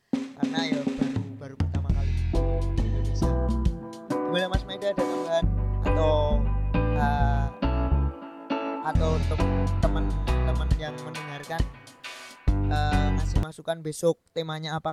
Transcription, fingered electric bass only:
0, 0, Header, 1, 2, 480
1, 0, Start_track
1, 0, Tempo, 882353
1, 1030, Time_signature, 4, 2, 24, 8
1, 7307, End_track
2, 0, Start_track
2, 0, Title_t, "Fingered electric bass"
2, 0, Program_c, 0, 33
2, 1036, Note_on_c, 0, 28, 100
2, 1251, Note_off_c, 0, 28, 0
2, 1279, Note_on_c, 0, 30, 86
2, 1493, Note_off_c, 0, 30, 0
2, 1516, Note_on_c, 0, 31, 92
2, 1731, Note_off_c, 0, 31, 0
2, 1758, Note_on_c, 0, 35, 86
2, 1972, Note_off_c, 0, 35, 0
2, 2956, Note_on_c, 0, 31, 96
2, 3171, Note_off_c, 0, 31, 0
2, 3198, Note_on_c, 0, 30, 95
2, 3412, Note_off_c, 0, 30, 0
2, 3438, Note_on_c, 0, 31, 89
2, 3652, Note_off_c, 0, 31, 0
2, 3679, Note_on_c, 0, 33, 91
2, 3893, Note_off_c, 0, 33, 0
2, 3917, Note_on_c, 0, 33, 89
2, 4049, Note_off_c, 0, 33, 0
2, 4157, Note_on_c, 0, 35, 79
2, 4289, Note_off_c, 0, 35, 0
2, 4305, Note_on_c, 0, 37, 95
2, 4384, Note_off_c, 0, 37, 0
2, 4875, Note_on_c, 0, 28, 94
2, 5090, Note_off_c, 0, 28, 0
2, 5119, Note_on_c, 0, 30, 102
2, 5332, Note_off_c, 0, 30, 0
2, 5353, Note_on_c, 0, 31, 91
2, 5569, Note_off_c, 0, 31, 0
2, 5597, Note_on_c, 0, 35, 85
2, 5811, Note_off_c, 0, 35, 0
2, 6791, Note_on_c, 0, 31, 104
2, 7007, Note_off_c, 0, 31, 0
2, 7035, Note_on_c, 0, 30, 84
2, 7249, Note_off_c, 0, 30, 0
2, 7271, Note_on_c, 0, 31, 90
2, 7307, Note_off_c, 0, 31, 0
2, 7307, End_track
0, 0, End_of_file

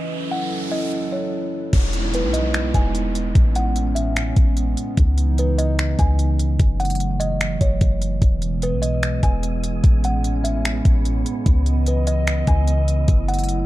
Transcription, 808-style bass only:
0, 0, Header, 1, 2, 480
1, 0, Start_track
1, 0, Tempo, 405405
1, 129, Time_signature, 4, 2, 24, 8
1, 16171, End_track
2, 0, Start_track
2, 0, Title_t, "808-style bass"
2, 0, Program_c, 0, 38
2, 2049, Note_on_c, 0, 28, 105
2, 2648, Note_on_c, 0, 35, 96
2, 2666, Note_off_c, 0, 28, 0
2, 3218, Note_off_c, 0, 35, 0
2, 3249, Note_on_c, 0, 28, 102
2, 3940, Note_off_c, 0, 28, 0
2, 3970, Note_on_c, 0, 33, 113
2, 5122, Note_off_c, 0, 33, 0
2, 5169, Note_on_c, 0, 33, 105
2, 5630, Note_off_c, 0, 33, 0
2, 5890, Note_on_c, 0, 37, 115
2, 7042, Note_off_c, 0, 37, 0
2, 7090, Note_on_c, 0, 37, 101
2, 7781, Note_off_c, 0, 37, 0
2, 7810, Note_on_c, 0, 30, 111
2, 8962, Note_off_c, 0, 30, 0
2, 9010, Note_on_c, 0, 30, 101
2, 9240, Note_off_c, 0, 30, 0
2, 9250, Note_on_c, 0, 30, 107
2, 9710, Note_off_c, 0, 30, 0
2, 9729, Note_on_c, 0, 28, 106
2, 10327, Note_on_c, 0, 35, 96
2, 10345, Note_off_c, 0, 28, 0
2, 10898, Note_off_c, 0, 35, 0
2, 10928, Note_on_c, 0, 28, 102
2, 11620, Note_off_c, 0, 28, 0
2, 11648, Note_on_c, 0, 33, 109
2, 12802, Note_off_c, 0, 33, 0
2, 12849, Note_on_c, 0, 33, 104
2, 13310, Note_off_c, 0, 33, 0
2, 13569, Note_on_c, 0, 37, 112
2, 14722, Note_off_c, 0, 37, 0
2, 14770, Note_on_c, 0, 37, 104
2, 15461, Note_off_c, 0, 37, 0
2, 15489, Note_on_c, 0, 30, 115
2, 16171, Note_off_c, 0, 30, 0
2, 16171, End_track
0, 0, End_of_file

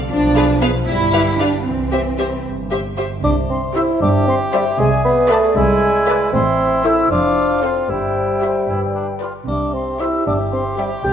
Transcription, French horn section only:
0, 0, Header, 1, 2, 480
1, 0, Start_track
1, 0, Key_signature, 0, "major"
1, 0, Tempo, 523104
1, 91, Time_signature, 6, 3, 24, 8
1, 3452, Tempo, 515464
1, 6812, Tempo, 524934
1, 10245, End_track
2, 0, Start_track
2, 0, Title_t, "French horn section"
2, 0, Program_c, 0, 60
2, 0, Note_on_c, 0, 50, 52
2, 86, Note_on_c, 0, 53, 69
2, 96, Note_off_c, 0, 50, 0
2, 785, Note_off_c, 0, 53, 0
2, 815, Note_on_c, 0, 55, 69
2, 1515, Note_off_c, 0, 55, 0
2, 1520, Note_on_c, 0, 52, 48
2, 2587, Note_off_c, 0, 52, 0
2, 2962, Note_on_c, 0, 72, 63
2, 2964, Note_on_c, 0, 76, 62
2, 4371, Note_off_c, 0, 72, 0
2, 4418, Note_on_c, 0, 74, 72
2, 5807, Note_off_c, 0, 76, 0
2, 5848, Note_on_c, 0, 72, 63
2, 5850, Note_off_c, 0, 74, 0
2, 5850, Note_on_c, 0, 76, 64
2, 6554, Note_off_c, 0, 76, 0
2, 6571, Note_on_c, 0, 77, 58
2, 7278, Note_off_c, 0, 77, 0
2, 7300, Note_on_c, 0, 76, 43
2, 7979, Note_off_c, 0, 72, 0
2, 8006, Note_off_c, 0, 76, 0
2, 8018, Note_on_c, 0, 71, 44
2, 8020, Note_on_c, 0, 74, 43
2, 8500, Note_off_c, 0, 71, 0
2, 8500, Note_off_c, 0, 74, 0
2, 8746, Note_on_c, 0, 76, 50
2, 8749, Note_on_c, 0, 67, 48
2, 10138, Note_off_c, 0, 76, 0
2, 10140, Note_off_c, 0, 67, 0
2, 10183, Note_on_c, 0, 74, 44
2, 10187, Note_on_c, 0, 69, 50
2, 10245, Note_off_c, 0, 69, 0
2, 10245, Note_off_c, 0, 74, 0
2, 10245, End_track
0, 0, End_of_file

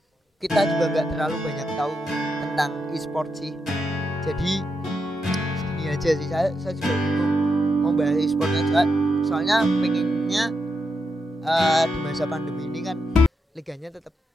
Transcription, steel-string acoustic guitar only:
0, 0, Header, 1, 2, 480
1, 0, Start_track
1, 0, Key_signature, 2, "major"
1, 0, Tempo, 790514
1, 304, Time_signature, 4, 2, 24, 8
1, 8052, End_track
2, 0, Start_track
2, 0, Title_t, "Steel-string acoustic guitar"
2, 0, Program_c, 0, 25
2, 302, Note_on_c, 0, 50, 72
2, 305, Note_on_c, 0, 52, 68
2, 309, Note_on_c, 0, 57, 65
2, 311, Note_on_c, 0, 64, 76
2, 313, Note_on_c, 0, 69, 77
2, 772, Note_off_c, 0, 52, 0
2, 779, Note_on_c, 0, 52, 45
2, 783, Note_off_c, 0, 50, 0
2, 783, Note_off_c, 0, 64, 0
2, 785, Note_off_c, 0, 57, 0
2, 787, Note_on_c, 0, 57, 52
2, 790, Note_on_c, 0, 64, 48
2, 794, Note_off_c, 0, 69, 0
2, 797, Note_on_c, 0, 69, 52
2, 1013, Note_off_c, 0, 69, 0
2, 1020, Note_on_c, 0, 69, 39
2, 1022, Note_off_c, 0, 52, 0
2, 1024, Note_off_c, 0, 64, 0
2, 1026, Note_off_c, 0, 57, 0
2, 1031, Note_on_c, 0, 64, 35
2, 1038, Note_on_c, 0, 57, 32
2, 1254, Note_on_c, 0, 50, 66
2, 1262, Note_off_c, 0, 57, 0
2, 1262, Note_off_c, 0, 69, 0
2, 1262, Note_on_c, 0, 52, 66
2, 1266, Note_off_c, 0, 64, 0
2, 1269, Note_on_c, 0, 57, 62
2, 1273, Note_on_c, 0, 64, 59
2, 1281, Note_on_c, 0, 69, 66
2, 2220, Note_off_c, 0, 50, 0
2, 2223, Note_on_c, 0, 42, 60
2, 2224, Note_off_c, 0, 52, 0
2, 2227, Note_on_c, 0, 49, 75
2, 2228, Note_off_c, 0, 57, 0
2, 2228, Note_on_c, 0, 54, 70
2, 2230, Note_off_c, 0, 64, 0
2, 2231, Note_on_c, 0, 57, 73
2, 2234, Note_on_c, 0, 61, 68
2, 2235, Note_off_c, 0, 69, 0
2, 2237, Note_on_c, 0, 66, 74
2, 2933, Note_off_c, 0, 66, 0
2, 2939, Note_off_c, 0, 61, 0
2, 2940, Note_on_c, 0, 66, 36
2, 2944, Note_off_c, 0, 42, 0
2, 2946, Note_off_c, 0, 49, 0
2, 2946, Note_off_c, 0, 57, 0
2, 2946, Note_on_c, 0, 61, 43
2, 2947, Note_off_c, 0, 54, 0
2, 2953, Note_on_c, 0, 57, 34
2, 2957, Note_on_c, 0, 54, 34
2, 3176, Note_on_c, 0, 42, 66
2, 3183, Note_off_c, 0, 66, 0
2, 3183, Note_on_c, 0, 49, 58
2, 3184, Note_off_c, 0, 54, 0
2, 3186, Note_off_c, 0, 61, 0
2, 3187, Note_off_c, 0, 57, 0
2, 3191, Note_on_c, 0, 54, 70
2, 3195, Note_on_c, 0, 57, 59
2, 3200, Note_on_c, 0, 61, 65
2, 3204, Note_on_c, 0, 66, 71
2, 4135, Note_off_c, 0, 42, 0
2, 4137, Note_on_c, 0, 43, 70
2, 4141, Note_off_c, 0, 49, 0
2, 4144, Note_on_c, 0, 50, 76
2, 4146, Note_off_c, 0, 54, 0
2, 4148, Note_on_c, 0, 55, 75
2, 4150, Note_off_c, 0, 57, 0
2, 4153, Note_off_c, 0, 61, 0
2, 4155, Note_off_c, 0, 66, 0
2, 4155, Note_on_c, 0, 59, 75
2, 4160, Note_on_c, 0, 62, 63
2, 4163, Note_on_c, 0, 67, 80
2, 5099, Note_off_c, 0, 43, 0
2, 5104, Note_off_c, 0, 55, 0
2, 5106, Note_off_c, 0, 50, 0
2, 5106, Note_on_c, 0, 43, 66
2, 5108, Note_on_c, 0, 50, 62
2, 5111, Note_off_c, 0, 59, 0
2, 5111, Note_on_c, 0, 55, 62
2, 5112, Note_off_c, 0, 67, 0
2, 5113, Note_off_c, 0, 62, 0
2, 5113, Note_on_c, 0, 59, 62
2, 5115, Note_on_c, 0, 62, 73
2, 5119, Note_on_c, 0, 67, 76
2, 5819, Note_off_c, 0, 67, 0
2, 5821, Note_on_c, 0, 66, 60
2, 5826, Note_off_c, 0, 62, 0
2, 5827, Note_off_c, 0, 43, 0
2, 5829, Note_off_c, 0, 55, 0
2, 5829, Note_on_c, 0, 62, 60
2, 5834, Note_off_c, 0, 59, 0
2, 5836, Note_on_c, 0, 59, 52
2, 5842, Note_on_c, 0, 54, 53
2, 5845, Note_off_c, 0, 50, 0
2, 5847, Note_on_c, 0, 47, 50
2, 7014, Note_off_c, 0, 47, 0
2, 7022, Note_on_c, 0, 47, 67
2, 7024, Note_off_c, 0, 54, 0
2, 7025, Note_off_c, 0, 66, 0
2, 7031, Note_on_c, 0, 54, 69
2, 7033, Note_off_c, 0, 59, 0
2, 7039, Note_on_c, 0, 59, 66
2, 7042, Note_off_c, 0, 62, 0
2, 7045, Note_on_c, 0, 62, 73
2, 7050, Note_on_c, 0, 66, 71
2, 7986, Note_off_c, 0, 47, 0
2, 7989, Note_off_c, 0, 54, 0
2, 7989, Note_on_c, 0, 50, 70
2, 7992, Note_on_c, 0, 52, 67
2, 7993, Note_off_c, 0, 59, 0
2, 7994, Note_off_c, 0, 62, 0
2, 7995, Note_on_c, 0, 57, 59
2, 7997, Note_off_c, 0, 66, 0
2, 7997, Note_on_c, 0, 62, 61
2, 8000, Note_on_c, 0, 69, 69
2, 8052, Note_off_c, 0, 50, 0
2, 8052, Note_off_c, 0, 52, 0
2, 8052, Note_off_c, 0, 57, 0
2, 8052, Note_off_c, 0, 62, 0
2, 8052, Note_off_c, 0, 69, 0
2, 8052, End_track
0, 0, End_of_file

